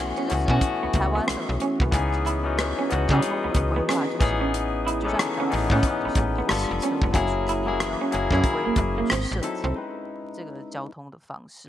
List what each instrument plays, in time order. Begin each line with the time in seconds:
Already playing: fm bass B1, tine electric piano E3 A3 B3 C#4 F#4
0.18 clean electric guitar C#4
0.28 tine electric piano E3 A3 B3 C#4 F#4, muted clean electric guitar stroke, closed hi-hat
0.32 fm bass C#2
0.48 fm bass B2, tine electric piano E3 A3 B3 C#4 F#4, clean electric guitar C#4, kick
0.61 kick, closed hi-hat
0.83 fm bass C#2, clean electric guitar B3
0.93 fm bass C#2, muted clean electric guitar stroke, kick, closed hi-hat
1.15 clean electric guitar B3
1.28 fm bass B1, muted clean electric guitar stroke, cross-stick, closed hi-hat
1.49 fm bass B1
1.60 clean electric guitar C#4, closed hi-hat
1.80 fm bass C2, clean electric guitar B3, kick
1.91 fm bass C#2, tine electric piano E3 B3 C#4 D#4 G#4, kick, closed hi-hat
2.13 cross-stick
2.25 clean electric guitar E4, cross-stick, closed hi-hat
2.44 tine electric piano E3 B3 C#4 D#4 F#4
2.59 cross-stick, closed hi-hat
2.79 clean electric guitar C#4
2.89 fm bass C#2, tine electric piano E3 B3 C#4 D#4 F#4, muted clean electric guitar stroke, closed hi-hat
3.09 fm bass C#3, tine electric piano E3 B3 C#4 D#4 G#4, clean electric guitar C#4, kick, cross-stick
3.22 closed hi-hat
3.44 fm bass C#2, clean electric guitar B3
3.54 fm bass C#2, muted clean electric guitar stroke, kick, closed hi-hat
3.76 clean electric guitar B3
3.89 clean electric guitar C#4, cross-stick, closed hi-hat
4.19 fm bass A1, tine electric piano E3 B3 C#4 D#4 G#4, muted clean electric guitar stroke, kick, closed hi-hat
4.41 clean electric guitar C#4
4.54 closed hi-hat
4.87 clean electric guitar E4, closed hi-hat
5.04 tine electric piano E3 B3 C#4 D#4 A4
5.19 cross-stick, closed hi-hat
5.40 clean electric guitar C#4
5.50 fm bass A1, tine electric piano E3 B3 C#4 D#4 G#4, muted clean electric guitar stroke, open hi-hat
5.70 fm bass A2, tine electric piano E3 B3 C#4 D#4 B4, clean electric guitar C#4, kick
5.83 kick, closed hi-hat
6.05 fm bass A1, clean electric guitar B3
6.15 fm bass A1, muted clean electric guitar stroke, kick, closed hi-hat
6.38 clean electric guitar B3
6.47 fm bass G1, tine electric piano G3 B3 D4 F4 A4, muted clean electric guitar stroke, cross-stick
6.51 closed hi-hat
6.71 fm bass F1
6.82 clean electric guitar C#4, cross-stick, closed hi-hat
7.02 fm bass F1, clean electric guitar B3, kick
7.12 fm bass F#1, tine electric piano F#3 A#3 C#4 E4 G#4, kick, closed hi-hat
7.47 clean electric guitar E4, cross-stick, closed hi-hat
7.65 tine electric piano F#3 A#3 C#4 E4 G#4
7.80 cross-stick, closed hi-hat
8.01 clean electric guitar C#4
8.11 fm bass F#1, tine electric piano F#3 A#3 C#4 E4 G#4, muted clean electric guitar stroke, closed hi-hat
8.31 fm bass F#2, tine electric piano F#3 A#3 C#4 E4 G#4, clean electric guitar C#4, kick, cross-stick
8.44 kick, closed hi-hat
8.65 fm bass F#1, clean electric guitar A#3
8.76 fm bass F#1, muted clean electric guitar stroke, kick, closed hi-hat
8.98 clean electric guitar A#3
9.10 fm bass G#1, clean electric guitar C4, cross-stick, closed hi-hat
9.31 fm bass A1
9.41 tine electric piano F#3 C4 D#4 E4 A4, muted clean electric guitar stroke, cross-stick, closed hi-hat
9.64 fm bass C2, clean electric guitar C4
9.72 tine electric piano G#3 C#4 D#4
9.77 tine electric piano E4 B4